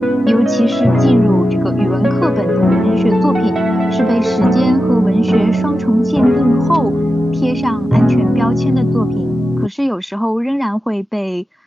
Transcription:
Already playing: G#3 B3 C#4 E4 B4
0.03 B4
0.27 C#5
0.46 D#5
0.72 E5
0.85 B2 F#3
0.89 B3 C#4 E4
0.95 G#4
1.79 G#4
2.04 C#5
2.22 B4
2.49 G#4
2.63 F#3 A3
2.67 C4 E4
2.72 A4
3.12 A5
3.35 F#5
3.56 E5 F#5
3.80 E5
3.99 C5
4.26 A4
4.41 F#3 A3 B3 D#4
4.46 A4
5.28 F#3 A3 C4 D#4
5.33 A4
6.16 E3 G#3
6.21 B3 C#4
6.26 G#4
7.91 B2 E3 G#3
7.97 B3 C#4 F#4

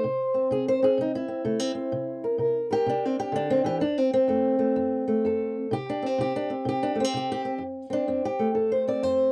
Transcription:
Already playing: C5
0.04 C3
0.34 C4
0.51 C3 G#4
0.68 C5
0.82 C4 G#4
0.98 C3 D#4
1.15 E4
1.28 C4
1.45 C3 A3
1.59 C4
1.75 C4
1.92 C3
2.24 A#4
2.38 C3 A#4
2.71 G4 A#4
2.86 C3 D4
3.05 C4
3.20 G4
3.32 D3 D4
3.50 C4
3.64 E3 G4
3.80 F2 D4
3.98 C4
4.14 C4
4.28 F2 A3
4.59 A3
4.76 F2
5.07 A3
5.24 F2 A4
5.71 C3 G4
5.89 D4
6.02 C4
6.18 C3 G4
6.36 D4
6.50 C4
6.65 C3 G4
6.83 D4
6.95 A3
7.00 C4
7.04 C4
7.14 C3 G4
7.32 G4
7.45 C4
7.58 F2
7.90 C4 D4
8.08 F2 C4
8.25 G4
8.39 A3
8.55 F2 A4
8.72 C5
8.88 C4 D5
9.03 F2 C5

